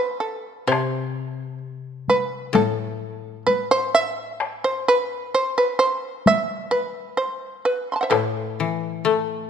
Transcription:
Already playing: B4
0.20 A4
0.67 C3 C5
0.72 taiko rim
1.20 B4
2.08 B4, taiko high
2.53 A2 A4, taiko high
3.13 F#4
3.47 B4, taiko high
3.71 C5
3.95 E5
4.41 taiko rim
4.64 C5
4.88 B4
5.34 C5
5.58 B4
5.79 C5
6.26 E5, taiko high
6.71 B4
7.17 C5
7.65 B4
7.92 A5 B5 C6
8.01 C5 E5 F#5
8.10 A2 A4 B4, taiko rim
8.60 E3
9.05 A3

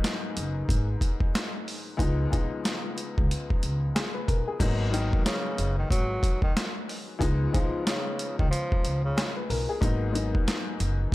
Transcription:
Already playing: G#2 F#3 A#3 B3 D#4
0.04 cross-stick, snare, closed hi-hat
0.37 F#1, closed hi-hat
0.69 G#1, kick, closed hi-hat
1.01 kick, closed hi-hat
1.20 kick
1.35 cross-stick, snare, closed hi-hat
1.68 open hi-hat
1.97 C#2 F3 G#3 B3 D#4, kick, closed hi-hat
2.31 B1 C#2 F3 G#3 B3 D#4, kick, closed hi-hat
2.65 cross-stick, snare, closed hi-hat
2.98 closed hi-hat
3.18 C#2, kick
3.31 closed hi-hat
3.50 muted upright bass stroke, kick
3.63 C#2, closed hi-hat
3.95 G#4, cross-stick, snare, closed hi-hat
4.14 B4
4.28 B1 A#4, kick, closed hi-hat
4.48 G#4
4.60 G#1 G#2 F#3 A#3 B3 D#4, kick, closed hi-hat, crash
4.91 G#2 D#3 F#3 A#3 B3 D#4, closed hi-hat
5.13 kick
5.25 C#3, cross-stick, snare, closed hi-hat
5.58 F#1, closed hi-hat
5.78 D#3
5.90 G#1 F#3, kick, closed hi-hat
6.23 kick, closed hi-hat
6.42 D#3, kick
6.57 cross-stick, snare, closed hi-hat
6.89 open hi-hat
7.19 C#2 F3 G#3 B3 D#4, kick, closed hi-hat
7.52 B1 C#2 F3 G#3 B3 D#4, kick, closed hi-hat
7.87 C#3, cross-stick, snare, closed hi-hat
8.19 closed hi-hat
8.39 C#2 D#3, kick
8.51 F3, closed hi-hat
8.72 kick
8.85 C#2, closed hi-hat
9.04 C#3
9.17 G#4, cross-stick, snare, closed hi-hat
9.36 B4
9.50 B1 A#4, open hi-hat
9.69 G#4
9.81 G#1 G#2 F#3 A#3 B3 D#4, kick, closed hi-hat
10.12 G#2 F#3 A#3 B3 D#4, closed hi-hat
10.35 kick
10.48 cross-stick, snare, closed hi-hat
10.80 F#1, closed hi-hat

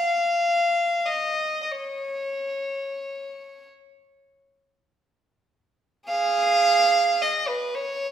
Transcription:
Already playing: F5
1.05 D#5
1.63 D#5
1.71 C#5
6.08 G#4 F5
7.22 D#5
7.48 B4
7.75 C#5

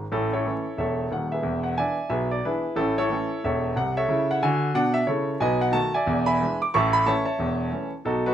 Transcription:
0.12 A1 A2 C#4 E4 A4
0.33 E4 A4 C#5
0.46 E3 A3 C#4
0.77 E1 E2 A4 C#5 E5
1.11 D#1 D#2 F#5
1.32 G#4 B4 E5
1.43 E1 E2
1.63 F#5
1.77 E3 B3 D4 D5 E5 G#5
2.09 B1 B2 G#4 B4 E5
2.31 D5
2.45 E3 B3 D4 E4 G#4 B4
2.76 A1 A2 C#4 E4 A4
2.98 E4 A4 C#5
3.09 E3 A3 C#4
3.44 E1 E2 A4 C#5 E5
3.76 C2 C3 F#5
3.97 A4 C#5 E5
4.09 C#3 E4
4.31 F#5
4.43 D3 F#4 G#5
4.74 B2 D4 F#5
4.94 E5
5.07 C#3 E4 A4 C#5
5.40 B1 B2 B4 D#5 G#5
5.61 F#5
5.72 D#3 A3 F#4 A5
5.94 D5 E5 G#5
6.06 E1 E2
6.26 E5 G#5 B5
6.41 E3 G#3 D4
6.62 D6
6.74 A1 A2 E5 A5 C#6
6.93 B5
7.06 E3 A3 C#4 C#5 E5 A5
7.25 C#5 E5 A5
7.39 E1 E2
7.72 E3 A3 C#4
8.05 B1 B2 D#4 F#4 A4
8.26 D#4 F#4 B4

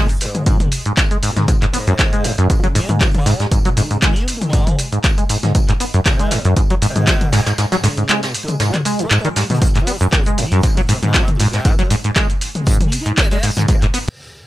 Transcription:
0.09 closed hi-hat, shaker
0.20 open hi-hat, tambourine, shaker
0.35 closed hi-hat, mid tom, shaker
0.46 G#2, kick, closed hi-hat, tambourine, shaker
0.60 closed hi-hat, mid tom, shaker
0.72 open hi-hat, tambourine, shaker
0.86 G#2, closed hi-hat, shaker
0.97 kick, snare, clap, closed hi-hat, tambourine, shaker
1.11 G#3, closed hi-hat, shaker
1.23 G#2, open hi-hat, tambourine, shaker
1.36 G#2, snare, closed hi-hat, mid tom, shaker
1.48 G#2, kick, closed hi-hat, tambourine, shaker
1.62 G#2, clap, closed hi-hat, shaker
1.73 B3, open hi-hat, tambourine, shaker
1.87 F#2, closed hi-hat, shaker
1.99 kick, snare, clap, closed hi-hat, tambourine, shaker
2.13 G#3, closed hi-hat, shaker
2.24 G#2, open hi-hat, tambourine, shaker
2.38 F#2, closed hi-hat, shaker
2.50 kick, closed hi-hat, tambourine, shaker
2.63 F#3, closed hi-hat
2.75 G#2, open hi-hat, tambourine, shaker
2.89 G#2, closed hi-hat, mid tom, shaker
3.01 F#3, kick, snare, clap, closed hi-hat, tambourine, shaker
3.15 closed hi-hat, mid tom
3.26 G#2, open hi-hat, tambourine, shaker
3.40 G#2, snare, closed hi-hat, shaker
3.51 G#2, kick, closed hi-hat, tambourine, shaker
3.65 F#3, closed hi-hat, shaker
3.77 G#2, open hi-hat, tambourine, shaker
3.91 G#2, closed hi-hat, shaker
4.02 G#3, kick, snare, clap, closed hi-hat, tambourine, shaker
4.16 closed hi-hat, shaker
4.28 open hi-hat, tambourine, shaker
4.42 closed hi-hat, mid tom, shaker
4.53 G#2, kick, closed hi-hat, tambourine, shaker
4.67 closed hi-hat, mid tom, shaker
4.79 open hi-hat, tambourine, shaker
4.92 G#2, closed hi-hat, shaker
5.04 kick, snare, clap, closed hi-hat, tambourine, shaker
5.18 G#3, closed hi-hat, shaker
5.29 G#2, open hi-hat, tambourine, shaker
5.43 G#2, snare, closed hi-hat, mid tom, shaker
5.55 kick, closed hi-hat, tambourine, shaker
5.69 G#2, clap, closed hi-hat, shaker
5.80 B3, open hi-hat, tambourine, shaker
5.94 F#2, closed hi-hat, shaker
6.06 kick, snare, clap, closed hi-hat, tambourine, shaker
6.19 G#3, closed hi-hat, shaker
6.31 G#2, snare, open hi-hat, tambourine, shaker
6.45 F#2, closed hi-hat, shaker
6.56 G#2, kick, closed hi-hat, tambourine, shaker
6.70 F#3, closed hi-hat
6.82 G#2, open hi-hat, tambourine, shaker
6.96 G#2, closed hi-hat, mid tom, shaker
7.07 F#3, kick, snare, clap, closed hi-hat, tambourine, shaker
7.21 closed hi-hat, mid tom
7.32 G#2, snare, open hi-hat, tambourine, shaker
7.46 G#2, snare, closed hi-hat, tambourine, shaker
7.58 G#2, snare, closed hi-hat, tambourine, shaker
7.72 F#3, snare, closed hi-hat, tambourine, shaker
7.83 G#2, snare, open hi-hat, tambourine, shaker
7.97 G#2, closed hi-hat, shaker
8.09 G#3, clap, closed hi-hat, tambourine, shaker
8.23 snare, closed hi-hat, tambourine, shaker
8.34 open hi-hat, shaker
8.48 closed hi-hat, mid tom, tambourine, shaker
8.60 G#2, snare, closed hi-hat, tambourine, shaker
8.74 clap, closed hi-hat, mid tom, shaker
8.85 G#3, open hi-hat, tambourine, shaker
8.99 D#3, closed hi-hat, shaker
9.10 G#2, clap, closed hi-hat, tambourine, shaker
9.25 D#3, closed hi-hat, shaker
9.36 G#2, snare, open hi-hat, tambourine, shaker
9.50 B2, closed hi-hat, mid tom, shaker
9.62 G#2, kick, closed hi-hat, tambourine, shaker
9.75 G#2, clap, closed hi-hat, shaker
9.87 B3, open hi-hat, tambourine, shaker
10.01 F#2, closed hi-hat, shaker
10.12 kick, snare, clap, closed hi-hat, tambourine, shaker
10.26 G#3, closed hi-hat, shaker
10.38 G#2, open hi-hat, tambourine, shaker
10.52 F#2, closed hi-hat, shaker
10.63 G#2, kick, closed hi-hat, tambourine, shaker
10.77 F#3, closed hi-hat
10.88 G#2, open hi-hat, tambourine, shaker
11.03 G#2, closed hi-hat, mid tom, shaker
11.14 F#3, kick, snare, clap, closed hi-hat, tambourine, shaker
11.28 closed hi-hat, mid tom
11.40 G#2, open hi-hat, tambourine, shaker
11.53 G#2, snare, closed hi-hat, shaker
11.65 G#2, kick, closed hi-hat, tambourine, shaker
11.79 F#3, closed hi-hat, shaker
11.90 G#2, open hi-hat, tambourine, shaker
12.04 G#2, closed hi-hat, shaker
12.16 G#3, kick, snare, clap, closed hi-hat, tambourine, shaker
12.30 closed hi-hat, shaker
12.41 open hi-hat, tambourine, shaker
12.55 closed hi-hat, mid tom, shaker
12.67 G#2, kick, closed hi-hat, tambourine, shaker
12.81 closed hi-hat, mid tom, shaker
12.92 open hi-hat, tambourine, shaker
13.06 G#2, closed hi-hat, shaker
13.17 kick, snare, clap, closed hi-hat, tambourine, shaker
13.31 G#3, closed hi-hat, shaker
13.43 G#2, open hi-hat, tambourine, shaker
13.57 G#2, snare, closed hi-hat, mid tom, shaker
13.68 G#2, kick, closed hi-hat, tambourine, shaker
13.82 G#2, clap, closed hi-hat, shaker
13.94 B3, open hi-hat, tambourine, shaker

